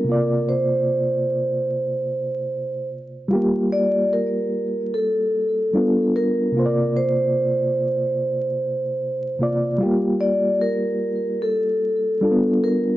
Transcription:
X:1
M:4/4
L:1/8
Q:"Swing 16ths" 1/4=74
K:Gm
V:1 name="Vibraphone"
B c6 z | z d B2 A3 B- | B c6 z | z d B2 A3 B |]
V:2 name="Reed electric piano"
[C,B,Fd]8 | [G,B,FG]6 [G,=B,DF]2 | [C,B,Fcd]6- [C,B,Fcd] [C,B,Fd] | [G,B,FG]6 [G,=B,DFA]2 |]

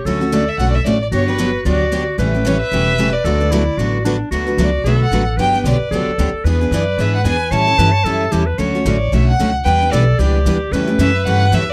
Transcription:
X:1
M:4/4
L:1/16
Q:"Swing" 1/4=225
K:D
V:1 name="Violin"
z4 d2 e2 f3/2 d/2 e2 d2 d2 | c2 B6 d6 z2 | z4 c2 e8 d2- | d12 z4 |
z4 d4 e2 f4 z2 | g4 d8- d2 z2 | z4 d4 e2 f2 ^g4 | a12 z4 |
z4 d4 e2 f4 z2 | g4 d8- d2 z2 | z4 e4 f4 e2 d2 |]
V:2 name="Clarinet"
A12 z4 | F8 F8 | B16 | A4 E4 F4 D4 |
F8 A8 | B8 A8 | B16 | c4 B2 c2 A4 G2 B2 |
c12 z4 | B4 A4 G8 | B16 |]
V:3 name="Steel-string acoustic guitar"
[D,A,CFA]2 z2 [D,A,CFA]2 z2 [D,A,CFA]2 z2 [D,A,CFA]2 z2 | [D,F,B,DG]2 z2 [D,F,B,DG]2 z2 [D,F,B,DG]2 z2 [D,F,B,DG]2 z2 | [E,G,CEA]2 z2 [E,G,CEA]2 z2 [E,G,CEA]2 z2 [E,G,CEA]2 z2 | [D,F,B,FA]2 z2 [D,F,B,FA]2 z2 [D,F,B,FA]2 z2 [D,F,B,FA]2 z2 |
[D,F,B,FA]2 z2 [D,F,B,FA]2 z2 [D,F,B,FA]2 z2 [D,F,B,FA]2 z2 | [D,F,B,DG]2 z2 [D,F,B,DG]2 z2 [D,F,B,DG]2 z2 [D,F,B,DG]2 z2 | [E,B,D^GB]2 z2 [E,B,DGB]2 z2 [E,B,DGB]2 z2 [E,B,DGB]2 z2 | [E,G,CEA]2 z2 [E,G,CEA]2 z2 [E,G,CEA]2 z2 [E,G,CEA]2 z2 |
[D,A,CFA]2 z2 [D,A,CFA]2 z2 [D,A,CFA]2 z2 [D,A,CFA]2 z2 | [E,G,DEB]2 z2 [E,G,DEB]2 z2 [E,G,DEB]2 z2 [E,G,DEB]2 z2 | [E,G,CEA]2 z2 [E,G,CEA]2 z2 [E,G,CEA]2 z2 [E,G,CEA]2 z2 |]
V:4 name="Steel-string acoustic guitar"
[D,F,A,CF]2 [A,CF]2 [D,F,A,CF]2 z2 [D,F,A,CF]2 z2 [D,F,A,CF]2 z2 | [D,F,B,DG]2 [B,DG]2 [D,F,B,DG]2 z2 [D,F,B,DG]2 z2 [D,F,B,DG]2 z2 | [C,E,A,CG]2 [A,CG]2 [C,E,A,CG]2 z2 [C,E,A,CG]2 z2 [C,E,A,CG]2 z2 | [D,F,A,DFB]2 [A,DFB]2 [D,F,A,DFB]2 z2 [D,F,A,DFB]2 z2 [D,F,A,DFB]2 z2 |
[D,F,A,DFB]2 [A,DFB]2 [D,F,A,DFB]2 z2 [D,F,A,DFB]2 z2 [D,F,A,DFB]2 z2 | [D,F,B,DG]2 [B,DG]2 [D,F,B,DG]2 z2 [D,F,B,DG]2 z2 [D,F,B,DG]2 z2 | [E,B,D^G]2 [B,DG]2 [E,B,DG]2 z2 [E,B,DG]2 z2 [E,B,DG]2 z2 | [E,G,CEA]2 [CEA]2 [E,G,CEA]2 z2 [E,G,CEA]2 z2 [E,G,CEA]2 z2 |
[D,F,A,CF]2 [A,CF]2 [D,F,A,CF]2 z2 [D,F,A,CF]2 z2 [D,F,A,CF]2 z2 | [E,B,DG]2 [B,DG]2 [E,B,DG]2 z2 [E,B,DG]2 z2 [E,B,DG]2 z2 | [C,E,A,CG]2 [A,CG]2 [C,E,A,CG]2 z2 [C,E,A,CG]2 z2 [C,E,A,CG]2 z2 |]
V:5 name="Upright bass" clef=bass
D,,8 B,,,4 A,,,4 | G,,,8 D,,8 | A,,,8 E,,,8 | D,,8 A,,,8 |
D,,4 C,,4 B,,,4 A,,,4 | G,,,4 B,,,2 z2 C,,2 z2 D,,2 z2 | E,,4 F,,4 ^G,,4 E,,4 | A,,4 G,,4 F,,4 E,,4 |
D,,4 A,,,4 B,,,4 C,,4 | E,,4 B,,,4 C,,4 D,,4 | E,,4 F,,4 G,,4 E,,4 |]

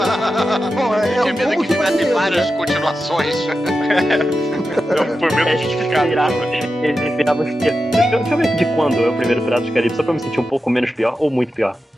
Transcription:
X:1
M:4/4
L:1/16
Q:1/4=91
K:Glyd
V:1 name="Nylon-string guitar"
A2 B2 A2 B4 d4 e2 | d3 B3 A2 F6 z2 | A2 B2 A2 B4 d4 e2 | f3 e3 e2 B6 z2 |]
V:2 name="Steel-string acoustic guitar"
[G,A]2 B,2 D2 B,2 D2 G A D2 D,2 | [D,E]2 F2 D2 F2 A,2 E2 D2 B,,2 | [B,,c]2 F2 D2 F2 B,4 D2 c2 | [A,,B]2 E2 B,2 E2 A,2 B2 B,2 B2 |]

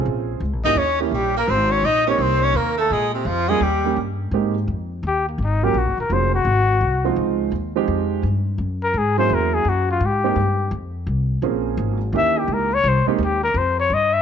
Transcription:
X:1
M:4/4
L:1/8
Q:"Swing" 1/4=169
K:Ab
V:1 name="Trumpet"
z3 e d _F G B | c d e d c d B =A | A C F A G2 z2 | z4 G B, E G |
_G B c G4- G | z8 | z B A c B A _G F | G4 z4 |
z4 _f G B d | c E G B c d e _f |]
V:2 name="Grand piano"
[CDFA]2 z [B,D_FG] z [B,DFG] z2 | z3 [B,CEG]3 z2 | z3 [G,B,DF] z [G,B,DG] z2 | [A,B,CEG] z6 [_G,B,DFB] |
z2 [_G,B,DFA] z4 [F,A,CEF]- | [F,A,CEF]2 z [F,A,CEG]3 z2 | z3 [_G,B,D_FA]3 z2 | z [A,B,CEG] z6 |
[F,B,CDA]3 z [_F,B,DEG]3 z | z [A,B,CEG] z6 |]
V:3 name="Tenor saxophone"
z3 E D _F, G, B, | C D E D C D B, =A, | A, C, F, A, G,2 z2 | z8 |
z8 | z8 | z8 | z8 |
z8 | z8 |]
V:4 name="Upright bass" clef=bass
B,,,2 (3D,, B,,, A,,, E,,2 B,,,2 | A,,,2 B,,,2 C,,2 E,,2 | B,,2 F,,2 E,,2 G,,2 | A,,2 F,,2 E,,2 A,,,2 |
(3B,,, _G,,, E,,, F,,,2 A,,,2 C,,2 | D,,2 E,,2 F,,2 G,,2 | _G,,2 A,,2 _F,,2 G,,2 | A,,2 G,,2 F,,2 C,,2 |
B,,,2 A,,,2 E,,2 D,,2 | C,, z E,,2 F,,2 G,,2 |]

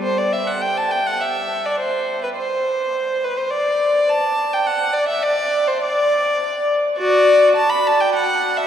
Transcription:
X:1
M:3/4
L:1/16
Q:1/4=104
K:Dmix
V:1 name="Violin"
c d e f g a g f e3 d | c3 B c6 B c | d4 a3 g f2 d e | d3 c d6 z2 |
[Fd]4 a b a g f3 e |]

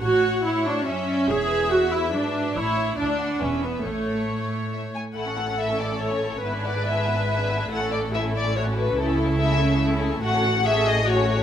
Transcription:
X:1
M:3/4
L:1/16
Q:1/4=142
K:A
V:1 name="Violin section"
f8 e2 d2 | c2 B6 B4 | c2 c2 d2 f2 e4 | c8 e2 g2 |
f4 e2 d2 c4 | B2 d2 e4 e4 | f2 d2 e2 d2 c2 B2 | A4 e4 z4 |
[K:F#dor] f4 e2 d2 c4 |]
V:2 name="Viola section"
F4 E2 D2 C4 | G4 F2 E2 D4 | E4 D4 C2 B,2 | A,8- A,2 z2 |
A12 | B12 | A4 E4 F4 | E12 |
[K:F#dor] F4 G4 F4 |]
V:3 name="Violin section"
c4 c4 e4- | e12 | c4 d4 B4 | c8- c2 z2 |
[A,E] [CA] [A,E] [CA] [A,E] [CA] [A,E] [CA] [A,E] [CA] [A,E] [CA] | [B,E] [DG] [B,E] [DG] [B,E] [DG] [B,E] [DG] [B,E] [DG] [B,E] [DG] | [A,E] [CA] [A,E] [CA] [A,E] [CA] [A,E] [CA] [A,E] [CA] [A,E] [CA] | [A,E] [CA] [A,E] [CA] [A,E] [CA] [A,E] [CA] [A,E] [CA] [A,E] [CA] |
[K:F#dor] [A,F] [CA] [A,F] [CA] [A,F] [CA] [A,F] [CA] [A,F] [CA] [A,F] [CA] |]
V:4 name="Cello section" clef=bass
A,,8 F,,4 | E,,8 G,,4 | A,,4 D,,4 E,,4 | A,,8- A,,2 z2 |
A,,12 | G,,12 | A,,12 | C,12 |
[K:F#dor] A,,12 |]
V:5 name="Double bass section" clef=bass
A,,,4 z8 | E,,,4 z8 | A,,,4 D,,4 E,,,4 | A,,,4 z8 |
A,,,12 | G,,,12 | A,,,12 | C,,12 |
[K:F#dor] A,,,12 |]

